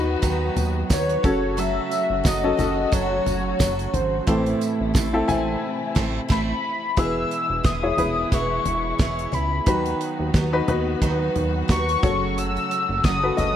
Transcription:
Already playing: D#2 D#3 F#3 B3 D#4 F#4 B4
0.22 D#2 D#3 F#3 B3 D#4 B4, kick, closed hi-hat, tambourine
0.56 D#2, closed hi-hat, floor tom, tambourine
0.89 D#2 F#3 B3 D#4 B4 C#5, kick, snare, closed hi-hat, tambourine
1.09 closed hi-hat
1.23 F#1 C#3 A3 C#4 F#4 A4, kick, closed hi-hat, tambourine
1.57 F#3 C#4 F#4 A4 E5, closed hi-hat, tambourine
1.91 closed hi-hat, tambourine
2.10 F#1
2.24 F#1 F#3 C#4 F#4 A4 D#5, kick, snare, closed hi-hat, tambourine
2.44 C#4 F#4 A4
2.57 F#1 C#4 F#4 A4, closed hi-hat, floor tom, tambourine
2.92 F#1 F#3 C#4 F#4 A4 C#5, kick, closed hi-hat, tambourine
3.26 F#1, closed hi-hat, floor tom, tambourine
3.59 F#1 F#3 C#4 F#4 A4, kick, snare, closed hi-hat, tambourine
3.79 closed hi-hat
3.93 G#1 C5, closed hi-hat, floor tom
4.27 A1 A2 C3 E3 A3 C4 E4 A4, kick, closed hi-hat
4.46 closed hi-hat
4.61 closed hi-hat, tambourine
4.80 A1
4.94 A1 A3 C4 E4 A4, kick, snare, closed hi-hat, tambourine
5.13 C4 E4 A4
5.28 A1 A3 C4 E4 A4 G#5, closed hi-hat, floor tom, tambourine
5.95 A1 A2 E3 A3 C4 E4 A4, kick, snare, crash
6.28 A1 A3 C4 E4 A4 B5, kick, snare, crash
6.97 E1 B2 E3 G#3 B3 E4 G#4 B4 E6, kick, closed hi-hat
7.31 closed hi-hat
7.49 E1
7.64 E1 G#3 B3 E4 G#4 D#6, kick, snare, closed hi-hat
7.83 E4 G#4 C#5
7.97 E1 B3 E4 G#4 B4, closed hi-hat, floor tom
8.32 E1 E3 G#3 B3 E4 G#4 C#6, kick, closed hi-hat
8.65 E1, closed hi-hat, floor tom
8.99 E1 G#3 B3 E4 G#4, kick, snare, closed hi-hat
9.19 closed hi-hat
9.32 C#2 B3 E4 G#4 B5, closed hi-hat, floor tom
9.66 D#2 D#3 F#3 B3 D#4 F#4 B4, kick, closed hi-hat
9.86 closed hi-hat
10.01 closed hi-hat
10.19 D#2
10.34 D#2 F#3 B3 D#4 B4, kick, snare, closed hi-hat
10.53 D#4 F#4 B4
10.68 D#2 B3 D#4 F#4 B4, closed hi-hat, floor tom
11.02 D#2 D#3 F#3 B3 D#4 B4, kick, closed hi-hat
11.36 D#2, closed hi-hat, floor tom
11.68 D#2 F#3 B3 D#4 B4 C#6, kick, snare, closed hi-hat
11.89 closed hi-hat
12.03 F#1 C#3 F#3 A3 C#4 F#4 A4 C#5, kick, closed hi-hat, floor tom
12.38 E6, closed hi-hat
12.57 closed hi-hat
12.71 closed hi-hat
12.89 F#1
13.03 F#1 F#3 C#4 F#4 A4 D#6, kick, snare, closed hi-hat
13.23 F#4 A4 B4
13.37 F#1 C#4 F#4 A4 D#5 D#6, closed hi-hat, floor tom

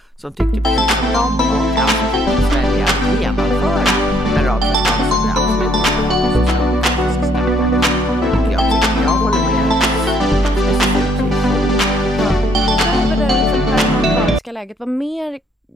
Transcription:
0.40 A1 E3 A3 C4 E4
0.53 A3
0.65 C4 E4 A4 E5 G5
0.78 A3 A5
0.90 A3, clap
1.03 B3 C4 E4 A4 G5
1.14 A3 C6
1.27 A3
1.39 B3 C4 E4 A4 E5 B5
1.52 A3
1.64 E4
1.77 A3 C4 E4 A4 E5 A5
1.89 A3, clap
2.02 A3
2.14 F#4 G5
2.27 G3 B3 D4 G4 D5
2.38 G1 D3 G3 B3
2.51 D4, clap
2.63 G3 B3 D4 G4 D5
2.76 G3
2.88 G3, clap
3.01 B3 D4 G4 G5
3.13 G3
3.26 C4
3.38 G3 B3 D4 G4 D5
3.50 B3
3.62 G3
3.75 G3 B3 D4 G4 D5
3.87 G3, clap
4.12 G3
4.25 G3 A3 D4 F#4 D5
4.37 F#1 F#3 A3 F#4
4.50 A3
4.62 A3 D4 F#4 D5 G5
4.74 A3 A5
4.86 A3, clap
4.99 A3 C4 D4 F#4 F#5
5.11 A3 C6
5.24 A3
5.36 A3 C4 D4 F#4 D5 B5
5.49 A3
5.61 F#4
5.74 A3 D4 F#4 D5 A5
5.85 A3, clap
5.98 A3
6.10 F#4 F#5
6.23 B3 D4 F#4 D5
6.35 B1 B3
6.48 E4, clap
6.60 B3 D4 F#4 D5
6.73 B3
6.85 B3, clap
6.98 B3 D4 F#4 F#5
7.09 B3
7.22 D4
7.34 B3 D4 F#4 D5
7.47 B3
7.59 B3
7.72 B3 D4 F#4 D5
7.84 B3, clap
8.09 B3
8.22 B3 C4 E4 A4 E5
8.33 A1 E3 A3 C4 E4
8.46 A3
8.58 C4 E4 A4 E5 G5
8.71 A3 A5
8.83 A3, clap
8.96 B3 C4 E4 A4 G5
9.08 A3 C6
9.21 A3
9.33 B3 C4 E4 A4 E5 B5
9.46 A3
9.57 E4
9.70 A3 C4 E4 A4 E5 A5
9.82 A3, clap
9.95 A3
10.07 F#4 G5
10.20 G3 B3 D4 G4 D5
10.32 G1 D3 G3 B3
10.45 D4, clap
10.57 G3 B3 D4 G4 D5
10.70 G3
10.81 G3, clap
10.94 B3 D4 G4 G5
11.06 G3
11.19 C4
11.31 G3 B3 D4 G4 D5
11.44 B3
11.56 G3
11.69 G3 B3 D4 G4 D5
11.80 G3, clap
12.05 G3
12.18 G3 A3 D4 F#4 D5
12.30 F#1 D3 F#3 A3 F#4, riser
12.43 A3
12.55 A3 D4 F#4 D5 G5
12.68 A3 A5
12.80 A3 F#5, clap
12.93 A3 C4 D4 F#4 F#5
13.04 A3
13.17 A3
13.29 A3 C4 D4 F#4 D5 F#5
13.42 A3
13.54 F#4
13.67 A3 D4 F#4 D5
13.79 A3, clap
13.92 A3
14.04 F#4 E5
14.17 B3 D4 F#4 D5
14.28 B1 D3 B3 D5

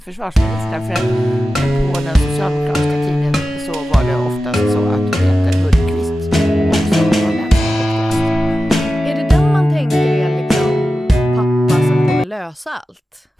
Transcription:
0.36 A2, kick, ride
0.96 B2, cross-stick, ride
1.55 C#3, cross-stick, ride
1.95 ride
2.15 D3, kick, ride
2.75 D3, cross-stick, ride
3.34 C#4, cross-stick, ride
3.74 ride
3.93 B2, kick, ride
4.54 G#2, cross-stick, ride
5.13 F#2, cross-stick, ride
5.52 ride
5.73 E2, kick, ride
6.31 F#2 E3 G#3 B3 E4, snare
6.72 snare
6.91 G#2 E3 G#3 B3 E4, snare
7.12 snare
7.30 B3 E4
7.51 A2, kick, crash
8.11 E3 A3 C#4 E4, closed hi-hat
8.70 E3 A3 C#4 E4, snare, closed hi-hat
9.30 D3, kick, closed hi-hat
9.90 D3 A3 D4 F#4, closed hi-hat
10.50 C#3 A3 F#4, snare, closed hi-hat
11.10 B2, kick, closed hi-hat
11.68 D3 B3 D4 F#4, closed hi-hat
12.08 D4 F#4

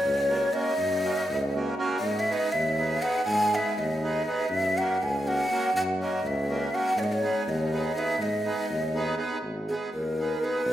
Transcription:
Already playing: C#5
0.04 C#2
0.28 A#3 C#4 F#4 A#4
0.52 A#3 C#4 F#4 A#4 D#5
0.78 F#2
1.04 A#3 C#4 F#4 A#4
1.29 C#2
1.54 A#3 C#4 F#4 A#4
1.77 A#3 C#4 F#4 A#4
1.99 G#2 D#5
2.19 E5
2.29 B3 D#4 G#4 B4 D#5
2.52 D#2 E5
2.78 B3 D#4 G#4 B4
3.02 B3 D#4 G#4 B4 F#5
3.25 G#2 G#5
3.52 B3 D#4 G#4 B4 E5
3.77 D#2 D#5
4.02 B3 D#4 G#4 B4
4.26 B3 D#4 G#4 B4
4.49 F#2 E5
4.77 A#3 C#4 F#4 A#4 F#5
5.02 C#2 G#5
5.26 A#3 C#4 F#4 A#4 F#5
5.50 A#3 C#4 F#4 A#4
5.74 F#2 F#5
5.99 A#3 C#4 F#4 A#4 D#5
6.23 C#2 E5
6.48 A#3 C#4 F#4 A#4
6.72 A#3 C#4 F#4 A#4 F#5
6.96 G#2 C#5
7.04 D#5
7.13 C#5
7.21 B3 D#4 G#4 B4
7.48 D#2 D#5
7.70 B3 D#4 G#4 B4
7.95 B3 D#4 G#4 B4 E5
8.19 G#2 D#5
8.44 B3 D#4 G#4 B4
8.70 D#2
8.93 B3 D#4 G#4 B4
9.17 B3 D#4 G#4 B4
9.42 G#1
9.68 B3 D#4 G#4 B4
9.93 D#2 A#4
10.19 B3 D#4 G#4 B4
10.41 B3 D#4 G#4 B4
10.66 B1

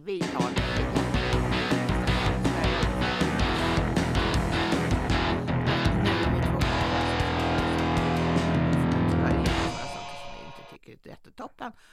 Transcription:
0.21 snare
0.39 snare
0.57 B1 B2 F#3 B3, kick, open hi-hat
0.77 B1 B2 F#3, kick
0.95 B1 B2 F#3, snare, open hi-hat
1.14 B1 B2 F#3 B3, kick
1.33 B1 B2 F#3, kick, open hi-hat
1.52 B2 F#3 B3
1.71 B2 F#3, snare, open hi-hat
1.89 B1 B2 F#3, kick
2.07 B1 B2 F#3 B3, kick, open hi-hat
2.26 B2 F#3, kick
2.44 B1 B2 F#3, snare, open hi-hat
2.64 B2 F#3 B3, kick
2.82 B1 B2 F#3, kick, open hi-hat
3.01 B2 F#3 B3
3.20 D#2 B2 F#3, snare, open hi-hat
3.39 E1 E2 B2 E3, kick
3.57 E1 E2 B2 E3, open hi-hat
3.76 E1 E2 B2, kick
3.96 E1 E2 B2, snare, open hi-hat
4.15 E1 E2 B2 E3, kick
4.33 E1 E2 B2, kick, open hi-hat
4.52 E2 B2 E3
4.72 E2 B2, snare, open hi-hat
4.91 E1 E2 B2, kick
5.10 E1 E2 B2 E3, kick, snare
5.30 E2 B2
5.48 E1 E2 B2, high tom
5.67 E2 B2 E3, high tom
5.85 E1 E2 B2, kick, mid tom
6.05 E2 B2 E3
6.23 E1 E2 B2, floor tom
6.43 E2 B2, floor tom
6.61 E1 E2 B2 E3, kick, crash
6.81 kick, crash
7.01 crash
7.20 kick, crash
7.39 crash
7.58 kick, crash
7.78 crash
7.97 kick, crash
8.16 crash
8.36 snare
8.55 high tom
8.73 high tom
8.92 mid tom
9.12 mid tom
9.31 floor tom
9.46 E1 E2 B2 E3, kick, snare, crash

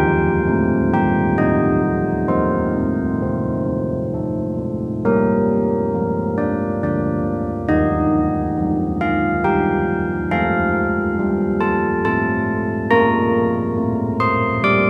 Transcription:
Already playing: C5 G5
0.02 F3
0.48 A3
0.94 G3 G5
1.38 A3 D#5
1.83 G3
2.28 F3 A#4 C5
2.77 A3
3.22 C4
3.66 A3
4.14 F3 A4
4.58 A3
5.05 G3 G4 A#4
5.95 F3
6.38 D5
6.83 D3 D5
7.69 D#3 G4 D#5
8.57 F3
9.01 F5
9.44 G3 G5
10.31 F3 A4 F5
11.19 G3
11.61 A5
12.05 A3 A5
12.91 A#3 F4 A#5
13.77 A3
14.20 C6
14.64 G3 D6

